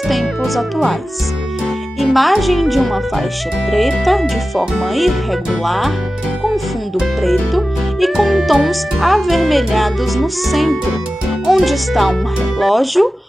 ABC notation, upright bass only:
X:1
M:3/4
L:1/8
Q:"Swing" 1/4=156
K:Clyd
V:1 name="Upright bass" clef=bass
A,,,6 | D,,6 | G,,,2 A,,,2 B,,,2 | C,,6 |
D,,2 B,,,2 A,,,2 | G,,,6 | C,,6 | _E,,2 E,,2 D,,2 |
C,,6 | D,,2 E,,2 D,,2 | C,,6 |]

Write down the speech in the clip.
tempos atuais. Imagem de uma faixa preta de forma irregular, com fundo preto e com tons avermelhados no centro, onde está um relógio